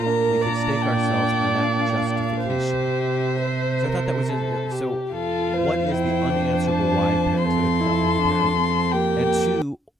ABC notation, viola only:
X:1
M:3/4
L:1/8
Q:1/4=77
K:F
V:1 name="Viola"
B d4- d | c4- c z | F2 E D3 | C E D C B,2 |]